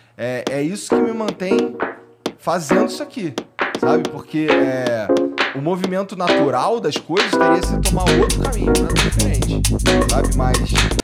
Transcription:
0.47 kick
0.91 tine electric piano B3 D#4 F#4 A#4, clap
1.28 kick
1.51 tine electric piano B3 D#4 F#4 A#4
1.59 kick
1.81 clap
2.26 kick
2.71 tine electric piano B3 D#4 F#4 C#5, clap
3.38 kick
3.60 clap
3.75 kick
3.83 tine electric piano B3 D#4 F#4 A#4
4.05 kick
4.50 tine electric piano C#4 F4 G#4 C5, clap
4.87 kick
5.09 tine electric piano C#4 F4 G#4 C5
5.17 kick
5.39 clap
5.84 kick
6.29 tine electric piano C4 E4 G4 D5, clap
6.96 kick
7.18 clap
7.33 tine electric piano C4 E4 G4 B4, kick
7.41 tine electric piano C4 E4 G4 B4
7.63 wobble bass G#1, kick, cabasa
7.85 open hi-hat, cabasa
8.00 wobble bass G#1, cabasa
8.08 tine electric piano B3 D#4 F#4 A#4, clap, cabasa
8.22 cross-stick
8.30 wobble bass F#1, open hi-hat, cabasa
8.45 kick, cross-stick, cabasa
8.53 cabasa
8.67 wobble bass G#1, tine electric piano B3 D#4 F#4 A#4
8.75 kick, open hi-hat, cabasa
8.90 wobble bass G#1, cross-stick, cabasa
8.97 clap, cabasa
9.12 wobble bass G#1, cabasa
9.19 open hi-hat, cabasa
9.34 cabasa
9.42 wobble bass G#1, kick, cabasa
9.65 open hi-hat, cabasa
9.79 wobble bass G#1, cabasa
9.87 tine electric piano B3 D#4 F#4 C#5, clap, cabasa
10.01 cross-stick, cabasa
10.09 wobble bass F#1, open hi-hat, cabasa
10.24 cross-stick, cabasa
10.32 cabasa
10.46 wobble bass G#1
10.54 kick, cross-stick, open hi-hat, cabasa
10.69 wobble bass G#1, cabasa
10.77 clap, cabasa
10.91 wobble bass G#1, kick, cabasa

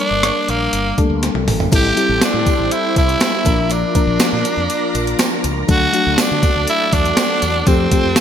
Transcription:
Already playing: fm electric piano G3 A#3 D4 A#4
0.00 tenor saxophone D4
0.11 fretless electric bass G1
0.23 cross-stick, closed hi-hat
0.49 fretless electric bass A#1, tenor saxophone A#3, closed hi-hat
0.73 fretless electric bass G1, closed hi-hat
0.98 fm electric piano G3 A3 D4 A4, kick, closed hi-hat
1.04 fm electric piano A#3
1.10 fretless electric bass D2
1.23 snare, closed hi-hat
1.35 fretless electric bass C2, high tom
1.47 fretless electric bass G#1, mid tom, open hi-hat
1.60 floor tom
1.72 fretless electric bass A1, fm electric piano G3 C4 E4 A4, string machine E4 A4 C5 G5, tenor saxophone G4, kick, closed hi-hat, crash, tambourine
1.96 fm electric piano G3 C4 E4 G4, closed hi-hat
2.09 fretless electric bass A1
2.22 tenor saxophone D4, snare, closed hi-hat, tambourine
2.34 fretless electric bass A2
2.46 kick, closed hi-hat, tambourine
2.59 fretless electric bass A1
2.71 tenor saxophone E4, closed hi-hat
2.96 fretless electric bass C2, tenor saxophone E4, kick, closed hi-hat, tambourine
3.09 closed hi-hat
3.20 snare, closed hi-hat, tambourine
3.45 fretless electric bass A#1, fm electric piano F3 A#3 D4 A#4, string machine F4 A#4 D5 A#5, kick, closed hi-hat, tambourine
3.70 tenor saxophone D4, closed hi-hat, tambourine
3.95 fm electric piano F3 A#3 D4 A#4, kick, closed hi-hat, tambourine
4.07 fretless electric bass A#1
4.20 muted fretless electric bass stroke, snare, closed hi-hat, tambourine
4.33 fretless electric bass A#2
4.45 closed hi-hat, tambourine
4.57 fretless electric bass F2
4.70 closed hi-hat, tambourine
4.95 fretless electric bass A#1, closed hi-hat, tambourine
5.07 closed hi-hat
5.19 snare, closed hi-hat, tambourine
5.44 fretless electric bass C#2, closed hi-hat, tambourine
5.68 fretless electric bass D2, fm electric piano F#3 A3 D4 A4, string machine F#4 A4 D5 A5, tenor saxophone F#4, kick, closed hi-hat, tambourine
5.93 fm electric piano F#3 A3 D4 F#4, closed hi-hat
6.07 fretless electric bass D2
6.18 tenor saxophone D4, snare, closed hi-hat, tambourine
6.31 fretless electric bass D3
6.43 kick, closed hi-hat, tambourine
6.56 fretless electric bass D2
6.67 tenor saxophone E4, closed hi-hat, tambourine
6.93 fretless electric bass E2, tenor saxophone D4, kick, closed hi-hat, tambourine
7.05 closed hi-hat
7.17 snare, closed hi-hat, tambourine
7.42 fretless electric bass E2, closed hi-hat, tambourine
7.66 fretless electric bass F2, fm electric piano F3 A3 C4 G4, tenor saxophone C4, string machine F4 C5 G5, kick, closed hi-hat, tambourine
7.91 fm electric piano F3 A3 C4 G4, kick, closed hi-hat, tambourine
8.04 fretless electric bass F2
8.16 muted fretless electric bass stroke, snare, closed hi-hat, tambourine

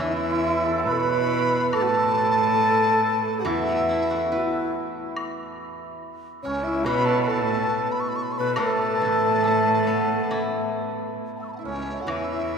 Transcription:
Already playing: hammered dulcimer A3 C#4
0.00 cello E2, guzheng E3, xiao E4, hammered dulcimer E4, dizi E5
0.07 hammered dulcimer E4
0.16 hammered dulcimer E4
0.23 hammered dulcimer E4
0.30 hammered dulcimer E4
0.38 hammered dulcimer E4
0.46 hammered dulcimer E4
0.51 hammered dulcimer E4
0.65 hammered dulcimer A4
0.78 hammered dulcimer C#5
0.86 cello B2, xiao B4, hammered dulcimer B4, dizi B5
0.93 xiao A4
1.00 xiao B4
1.53 hammered dulcimer B4
1.73 cello A2, hammered dulcimer A4, xiao A4, dizi A5, high woodblock
1.82 xiao F#4
1.89 xiao A4
3.39 hammered dulcimer F#4, dizi F#5
3.45 cello E2, guzheng E3, hammered dulcimer E4, xiao E4, dizi E5, high woodblock
3.69 guzheng B3
3.89 guzheng E4
4.10 guzheng F#4
4.31 xiao E4, hammered dulcimer E4, guzheng B4
4.38 xiao F#4
4.43 xiao E4
5.16 high woodblock
6.43 cello C#2, xiao C#4, hammered dulcimer C#4, dizi C#5
6.63 xiao E4, dizi E5
6.67 hammered dulcimer E4
6.84 cello B2, guzheng B2, xiao B4, dizi B5, high woodblock
6.88 hammered dulcimer B4
7.05 hammered dulcimer A4, dizi A5
7.23 dizi A5 B5
7.28 cello A2, xiao A4, hammered dulcimer A4
7.92 dizi B5
8.00 dizi C#6
8.09 dizi B5
8.16 dizi C#6
8.23 dizi B5
8.32 dizi C#6
8.38 cello B2, xiao B4, hammered dulcimer B4, dizi B5
8.55 guzheng A2, cello A2, xiao A4, hammered dulcimer A4, dizi A5, high woodblock
9.02 guzheng E3
9.43 guzheng A3, low woodblock
9.87 guzheng B3
10.31 guzheng E4, high woodblock
11.36 dizi F#5 A5
11.42 dizi C#6 E6
11.48 dizi B5
11.53 dizi F#5 A5
11.59 hammered dulcimer E4, dizi E5
11.63 cello C#2, xiao C#4, hammered dulcimer C#4, dizi C#5
11.93 xiao E5
11.99 xiao A4 B4, dizi F#5
12.05 cello E2, guzheng E3, xiao E4 F#4, high woodblock
12.10 hammered dulcimer E4, dizi E5
12.17 hammered dulcimer E4
12.24 hammered dulcimer E4
12.32 hammered dulcimer E4
12.40 hammered dulcimer E4
12.47 hammered dulcimer E4
12.54 hammered dulcimer E4

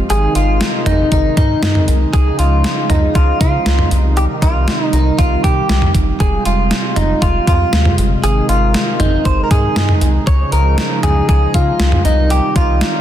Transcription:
Already playing: analog synth pad G#3
0.10 analog synth bass G#1, analog synth pad C3 D#3 D#4, clean electric guitar G#4, closed hi-hat
0.35 analog synth bass G#1, clean electric guitar F4, closed hi-hat
0.61 snare, closed hi-hat
0.86 analog synth bass G#1, clean electric guitar D#4, closed hi-hat, mid tom
1.12 analog synth bass G#1, clean electric guitar D#4, kick, closed hi-hat
1.37 analog synth bass G#2, clean electric guitar D#4, kick, closed hi-hat
1.63 analog synth bass G2, snare, closed hi-hat
1.75 mid tom
1.88 analog synth bass C2, closed hi-hat
2.13 analog synth bass C#2, analog synth pad C#3 F3 D#4, clean electric guitar G#4, kick, closed hi-hat
2.39 analog synth bass C#2, clean electric guitar F4, closed hi-hat
2.64 snare, closed hi-hat
2.90 analog synth bass C#2, clean electric guitar D#4, closed hi-hat, mid tom
3.15 analog synth bass C#2, clean electric guitar F4, kick, closed hi-hat
3.41 analog synth bass C#3, clean electric guitar F4, kick, closed hi-hat
3.66 analog synth bass C#2, snare, closed hi-hat
3.79 mid tom
3.91 analog synth bass C2, analog synth pad C3 D#3 G3, closed hi-hat
4.17 clean electric guitar G4, closed hi-hat
4.42 analog synth bass C2, clean electric guitar F4, kick, closed hi-hat
4.68 snare, closed hi-hat
4.84 clean electric guitar D#4
4.93 analog synth bass C2, clean electric guitar D#4, closed hi-hat
5.18 analog synth bass C2, clean electric guitar F4, kick, closed hi-hat
5.44 analog synth bass C3, clean electric guitar G4, kick, closed hi-hat
5.69 analog synth bass C2, snare, closed hi-hat
5.82 mid tom
5.95 analog synth bass G1, kick, closed hi-hat
6.20 analog synth bass F1, analog synth pad C3 G#3 F4, clean electric guitar G#4, kick, closed hi-hat
6.45 analog synth bass F1, clean electric guitar F4, closed hi-hat
6.71 snare, closed hi-hat
6.96 analog synth bass F1, clean electric guitar D#4, closed hi-hat, mid tom
7.22 analog synth bass F1, clean electric guitar F4, kick, closed hi-hat
7.47 analog synth bass F2, clean electric guitar F4, kick, closed hi-hat
7.73 analog synth bass D#2, snare, closed hi-hat
7.85 mid tom
7.98 analog synth bass G1, closed hi-hat
8.24 analog synth bass G#1, analog synth pad D#3 D#4, clean electric guitar G#4, closed hi-hat
8.49 analog synth bass G#1, clean electric guitar F4, closed hi-hat
8.74 snare, closed hi-hat
9.00 analog synth bass G#1, clean electric guitar D#4, closed hi-hat, mid tom
9.25 analog synth bass G#1, clean electric guitar C5, kick, closed hi-hat
9.44 clean electric guitar A#4
9.51 analog synth bass G#2, clean electric guitar G#4, kick, closed hi-hat
9.76 analog synth bass G2, snare, closed hi-hat
9.89 mid tom
10.01 analog synth bass C2, closed hi-hat
10.27 analog synth bass C#2, analog synth pad C#3 F3, clean electric guitar C#5, kick, closed hi-hat
10.52 analog synth bass C#2, clean electric guitar A#4, closed hi-hat
10.78 snare, closed hi-hat
11.03 analog synth bass C#2, clean electric guitar G#4, closed hi-hat, mid tom
11.29 analog synth bass C#2, clean electric guitar G#4, kick, closed hi-hat
11.54 analog synth bass C#3, clean electric guitar F4, kick, closed hi-hat
11.80 analog synth bass C#2, snare, closed hi-hat
11.92 mid tom
12.05 analog synth bass C2, analog synth pad C3 D#3 G3 D#4, clean electric guitar D#4, closed hi-hat
12.30 clean electric guitar G4, closed hi-hat
12.56 analog synth bass C2, clean electric guitar F4, kick, closed hi-hat
12.81 snare, closed hi-hat

